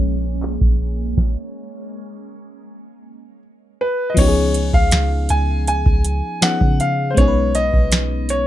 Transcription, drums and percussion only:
0, 0, Header, 1, 2, 480
1, 0, Start_track
1, 0, Tempo, 750000
1, 750, Time_signature, 4, 2, 24, 8
1, 5416, End_track
2, 0, Start_track
2, 0, Title_t, "Drums"
2, 273, Note_on_c, 9, 39, 119
2, 337, Note_off_c, 9, 39, 0
2, 392, Note_on_c, 9, 36, 105
2, 456, Note_off_c, 9, 36, 0
2, 512, Note_on_c, 9, 42, 55
2, 576, Note_off_c, 9, 42, 0
2, 751, Note_on_c, 9, 36, 105
2, 754, Note_on_c, 9, 38, 95
2, 815, Note_off_c, 9, 36, 0
2, 818, Note_off_c, 9, 38, 0
2, 2668, Note_on_c, 9, 42, 52
2, 2669, Note_on_c, 9, 49, 108
2, 2670, Note_on_c, 9, 36, 108
2, 2732, Note_off_c, 9, 42, 0
2, 2733, Note_off_c, 9, 49, 0
2, 2734, Note_off_c, 9, 36, 0
2, 2908, Note_on_c, 9, 42, 60
2, 2972, Note_off_c, 9, 42, 0
2, 3030, Note_on_c, 9, 36, 99
2, 3094, Note_off_c, 9, 36, 0
2, 3145, Note_on_c, 9, 42, 72
2, 3151, Note_on_c, 9, 38, 121
2, 3209, Note_off_c, 9, 42, 0
2, 3215, Note_off_c, 9, 38, 0
2, 3386, Note_on_c, 9, 42, 64
2, 3450, Note_off_c, 9, 42, 0
2, 3632, Note_on_c, 9, 42, 61
2, 3696, Note_off_c, 9, 42, 0
2, 3750, Note_on_c, 9, 36, 102
2, 3814, Note_off_c, 9, 36, 0
2, 3869, Note_on_c, 9, 42, 72
2, 3933, Note_off_c, 9, 42, 0
2, 4110, Note_on_c, 9, 42, 73
2, 4111, Note_on_c, 9, 38, 124
2, 4174, Note_off_c, 9, 42, 0
2, 4175, Note_off_c, 9, 38, 0
2, 4230, Note_on_c, 9, 36, 113
2, 4294, Note_off_c, 9, 36, 0
2, 4352, Note_on_c, 9, 42, 58
2, 4416, Note_off_c, 9, 42, 0
2, 4591, Note_on_c, 9, 36, 109
2, 4591, Note_on_c, 9, 42, 54
2, 4655, Note_off_c, 9, 36, 0
2, 4655, Note_off_c, 9, 42, 0
2, 4830, Note_on_c, 9, 42, 63
2, 4894, Note_off_c, 9, 42, 0
2, 4950, Note_on_c, 9, 36, 93
2, 5014, Note_off_c, 9, 36, 0
2, 5066, Note_on_c, 9, 42, 72
2, 5072, Note_on_c, 9, 38, 120
2, 5130, Note_off_c, 9, 42, 0
2, 5136, Note_off_c, 9, 38, 0
2, 5305, Note_on_c, 9, 42, 63
2, 5369, Note_off_c, 9, 42, 0
2, 5416, End_track
0, 0, End_of_file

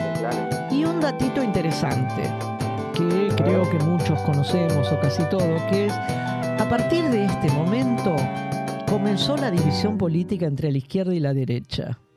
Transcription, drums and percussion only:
0, 0, Header, 1, 2, 480
1, 0, Start_track
1, 0, Key_signature, 1, "major"
1, 0, Tempo, 697674
1, 830, Time_signature, 4, 2, 24, 8
1, 8196, End_track
2, 0, Start_track
2, 0, Title_t, "Pandeiro"
2, 3, Note_on_c, 9, 54, 31
2, 72, Note_off_c, 9, 54, 0
2, 103, Note_on_c, 9, 54, 59
2, 172, Note_off_c, 9, 54, 0
2, 216, Note_on_c, 9, 54, 67
2, 285, Note_off_c, 9, 54, 0
2, 355, Note_on_c, 9, 54, 81
2, 424, Note_off_c, 9, 54, 0
2, 482, Note_on_c, 9, 54, 32
2, 550, Note_off_c, 9, 54, 0
2, 587, Note_on_c, 9, 54, 54
2, 656, Note_off_c, 9, 54, 0
2, 697, Note_on_c, 9, 54, 65
2, 766, Note_off_c, 9, 54, 0
2, 836, Note_on_c, 9, 54, 68
2, 904, Note_off_c, 9, 54, 0
2, 964, Note_on_c, 9, 54, 35
2, 1032, Note_off_c, 9, 54, 0
2, 1065, Note_on_c, 9, 54, 56
2, 1134, Note_off_c, 9, 54, 0
2, 1178, Note_on_c, 9, 54, 69
2, 1247, Note_off_c, 9, 54, 0
2, 1315, Note_on_c, 9, 54, 80
2, 1383, Note_off_c, 9, 54, 0
2, 1441, Note_on_c, 9, 54, 34
2, 1510, Note_off_c, 9, 54, 0
2, 1542, Note_on_c, 9, 54, 58
2, 1611, Note_off_c, 9, 54, 0
2, 1656, Note_on_c, 9, 54, 65
2, 1725, Note_off_c, 9, 54, 0
2, 1793, Note_on_c, 9, 54, 81
2, 1862, Note_off_c, 9, 54, 0
2, 1922, Note_on_c, 9, 54, 32
2, 1991, Note_off_c, 9, 54, 0
2, 2023, Note_on_c, 9, 54, 59
2, 2092, Note_off_c, 9, 54, 0
2, 2137, Note_on_c, 9, 54, 64
2, 2205, Note_off_c, 9, 54, 0
2, 2273, Note_on_c, 9, 54, 75
2, 2342, Note_off_c, 9, 54, 0
2, 2401, Note_on_c, 9, 54, 31
2, 2470, Note_off_c, 9, 54, 0
2, 2503, Note_on_c, 9, 54, 53
2, 2572, Note_off_c, 9, 54, 0
2, 2616, Note_on_c, 9, 54, 68
2, 2685, Note_off_c, 9, 54, 0
2, 2751, Note_on_c, 9, 54, 70
2, 2820, Note_off_c, 9, 54, 0
2, 2878, Note_on_c, 9, 54, 34
2, 2947, Note_off_c, 9, 54, 0
2, 2981, Note_on_c, 9, 54, 54
2, 3049, Note_off_c, 9, 54, 0
2, 3091, Note_on_c, 9, 54, 64
2, 3160, Note_off_c, 9, 54, 0
2, 3230, Note_on_c, 9, 54, 80
2, 3299, Note_off_c, 9, 54, 0
2, 3360, Note_on_c, 9, 54, 33
2, 3428, Note_off_c, 9, 54, 0
2, 3464, Note_on_c, 9, 54, 57
2, 3533, Note_off_c, 9, 54, 0
2, 3577, Note_on_c, 9, 54, 63
2, 3646, Note_off_c, 9, 54, 0
2, 3711, Note_on_c, 9, 54, 74
2, 3780, Note_off_c, 9, 54, 0
2, 3838, Note_on_c, 9, 54, 32
2, 3906, Note_off_c, 9, 54, 0
2, 3942, Note_on_c, 9, 54, 61
2, 4010, Note_off_c, 9, 54, 0
2, 4053, Note_on_c, 9, 54, 66
2, 4121, Note_off_c, 9, 54, 0
2, 4189, Note_on_c, 9, 54, 79
2, 4258, Note_off_c, 9, 54, 0
2, 4316, Note_on_c, 9, 54, 35
2, 4385, Note_off_c, 9, 54, 0
2, 4423, Note_on_c, 9, 54, 55
2, 4492, Note_off_c, 9, 54, 0
2, 4530, Note_on_c, 9, 54, 68
2, 4599, Note_off_c, 9, 54, 0
2, 4669, Note_on_c, 9, 54, 70
2, 4738, Note_off_c, 9, 54, 0
2, 4795, Note_on_c, 9, 54, 35
2, 4864, Note_off_c, 9, 54, 0
2, 4898, Note_on_c, 9, 54, 56
2, 4967, Note_off_c, 9, 54, 0
2, 5014, Note_on_c, 9, 54, 70
2, 5082, Note_off_c, 9, 54, 0
2, 5148, Note_on_c, 9, 54, 84
2, 5216, Note_off_c, 9, 54, 0
2, 5274, Note_on_c, 9, 54, 35
2, 5343, Note_off_c, 9, 54, 0
2, 5379, Note_on_c, 9, 54, 59
2, 5448, Note_off_c, 9, 54, 0
2, 5491, Note_on_c, 9, 54, 69
2, 5560, Note_off_c, 9, 54, 0
2, 5627, Note_on_c, 9, 54, 77
2, 5696, Note_off_c, 9, 54, 0
2, 5755, Note_on_c, 9, 54, 35
2, 5824, Note_off_c, 9, 54, 0
2, 5861, Note_on_c, 9, 54, 65
2, 5929, Note_off_c, 9, 54, 0
2, 5970, Note_on_c, 9, 54, 69
2, 6039, Note_off_c, 9, 54, 0
2, 6106, Note_on_c, 9, 54, 87
2, 6175, Note_off_c, 9, 54, 0
2, 6235, Note_on_c, 9, 54, 35
2, 6304, Note_off_c, 9, 54, 0
2, 6338, Note_on_c, 9, 54, 58
2, 6407, Note_off_c, 9, 54, 0
2, 6449, Note_on_c, 9, 54, 69
2, 6518, Note_off_c, 9, 54, 0
2, 6588, Note_on_c, 9, 54, 91
2, 6657, Note_off_c, 9, 54, 0
2, 8196, End_track
0, 0, End_of_file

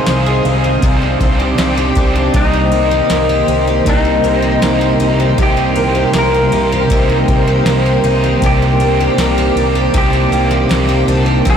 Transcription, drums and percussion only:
0, 0, Header, 1, 2, 480
1, 0, Start_track
1, 0, Key_signature, -3, "minor"
1, 0, Tempo, 759494
1, 1487, Time_signature, 4, 2, 24, 8
1, 7306, End_track
2, 0, Start_track
2, 0, Title_t, "Drums"
2, 41, Note_on_c, 9, 38, 117
2, 41, Note_on_c, 9, 51, 66
2, 43, Note_on_c, 9, 54, 72
2, 104, Note_off_c, 9, 51, 0
2, 105, Note_off_c, 9, 38, 0
2, 106, Note_off_c, 9, 54, 0
2, 285, Note_on_c, 9, 51, 39
2, 348, Note_off_c, 9, 51, 0
2, 521, Note_on_c, 9, 51, 55
2, 524, Note_on_c, 9, 36, 109
2, 584, Note_off_c, 9, 51, 0
2, 587, Note_off_c, 9, 36, 0
2, 762, Note_on_c, 9, 36, 98
2, 765, Note_on_c, 9, 51, 39
2, 825, Note_off_c, 9, 36, 0
2, 828, Note_off_c, 9, 51, 0
2, 1001, Note_on_c, 9, 38, 125
2, 1001, Note_on_c, 9, 54, 65
2, 1003, Note_on_c, 9, 51, 60
2, 1064, Note_off_c, 9, 38, 0
2, 1064, Note_off_c, 9, 54, 0
2, 1066, Note_off_c, 9, 51, 0
2, 1235, Note_on_c, 9, 51, 37
2, 1242, Note_on_c, 9, 36, 93
2, 1298, Note_off_c, 9, 51, 0
2, 1305, Note_off_c, 9, 36, 0
2, 1478, Note_on_c, 9, 51, 52
2, 1481, Note_on_c, 9, 36, 107
2, 1541, Note_off_c, 9, 51, 0
2, 1544, Note_off_c, 9, 36, 0
2, 1717, Note_on_c, 9, 51, 46
2, 1781, Note_off_c, 9, 51, 0
2, 1958, Note_on_c, 9, 38, 106
2, 1958, Note_on_c, 9, 51, 69
2, 1959, Note_on_c, 9, 54, 71
2, 2021, Note_off_c, 9, 51, 0
2, 2022, Note_off_c, 9, 38, 0
2, 2023, Note_off_c, 9, 54, 0
2, 2201, Note_on_c, 9, 51, 43
2, 2264, Note_off_c, 9, 51, 0
2, 2440, Note_on_c, 9, 51, 57
2, 2443, Note_on_c, 9, 36, 104
2, 2503, Note_off_c, 9, 51, 0
2, 2506, Note_off_c, 9, 36, 0
2, 2684, Note_on_c, 9, 51, 37
2, 2747, Note_off_c, 9, 51, 0
2, 2922, Note_on_c, 9, 38, 124
2, 2922, Note_on_c, 9, 54, 62
2, 2924, Note_on_c, 9, 51, 66
2, 2985, Note_off_c, 9, 38, 0
2, 2985, Note_off_c, 9, 54, 0
2, 2987, Note_off_c, 9, 51, 0
2, 3159, Note_on_c, 9, 51, 38
2, 3222, Note_off_c, 9, 51, 0
2, 3401, Note_on_c, 9, 51, 49
2, 3402, Note_on_c, 9, 36, 103
2, 3464, Note_off_c, 9, 51, 0
2, 3466, Note_off_c, 9, 36, 0
2, 3638, Note_on_c, 9, 51, 50
2, 3702, Note_off_c, 9, 51, 0
2, 3877, Note_on_c, 9, 51, 75
2, 3878, Note_on_c, 9, 38, 117
2, 3879, Note_on_c, 9, 54, 78
2, 3940, Note_off_c, 9, 51, 0
2, 3941, Note_off_c, 9, 38, 0
2, 3942, Note_off_c, 9, 54, 0
2, 4121, Note_on_c, 9, 51, 46
2, 4184, Note_off_c, 9, 51, 0
2, 4361, Note_on_c, 9, 51, 57
2, 4364, Note_on_c, 9, 36, 106
2, 4424, Note_off_c, 9, 51, 0
2, 4427, Note_off_c, 9, 36, 0
2, 4603, Note_on_c, 9, 36, 88
2, 4604, Note_on_c, 9, 51, 36
2, 4666, Note_off_c, 9, 36, 0
2, 4667, Note_off_c, 9, 51, 0
2, 4840, Note_on_c, 9, 38, 127
2, 4840, Note_on_c, 9, 54, 65
2, 4842, Note_on_c, 9, 51, 72
2, 4903, Note_off_c, 9, 38, 0
2, 4904, Note_off_c, 9, 54, 0
2, 4906, Note_off_c, 9, 51, 0
2, 5080, Note_on_c, 9, 51, 40
2, 5143, Note_off_c, 9, 51, 0
2, 5322, Note_on_c, 9, 51, 56
2, 5324, Note_on_c, 9, 36, 106
2, 5385, Note_off_c, 9, 51, 0
2, 5387, Note_off_c, 9, 36, 0
2, 5562, Note_on_c, 9, 51, 44
2, 5625, Note_off_c, 9, 51, 0
2, 5804, Note_on_c, 9, 38, 112
2, 5804, Note_on_c, 9, 51, 78
2, 5806, Note_on_c, 9, 54, 73
2, 5867, Note_off_c, 9, 51, 0
2, 5868, Note_off_c, 9, 38, 0
2, 5869, Note_off_c, 9, 54, 0
2, 6047, Note_on_c, 9, 51, 42
2, 6110, Note_off_c, 9, 51, 0
2, 6281, Note_on_c, 9, 51, 64
2, 6285, Note_on_c, 9, 36, 103
2, 6344, Note_off_c, 9, 51, 0
2, 6348, Note_off_c, 9, 36, 0
2, 6529, Note_on_c, 9, 51, 38
2, 6592, Note_off_c, 9, 51, 0
2, 6766, Note_on_c, 9, 38, 127
2, 6767, Note_on_c, 9, 54, 68
2, 6769, Note_on_c, 9, 51, 73
2, 6830, Note_off_c, 9, 38, 0
2, 6830, Note_off_c, 9, 54, 0
2, 6832, Note_off_c, 9, 51, 0
2, 7007, Note_on_c, 9, 51, 39
2, 7070, Note_off_c, 9, 51, 0
2, 7247, Note_on_c, 9, 36, 105
2, 7248, Note_on_c, 9, 51, 54
2, 7306, Note_off_c, 9, 36, 0
2, 7306, Note_off_c, 9, 51, 0
2, 7306, End_track
0, 0, End_of_file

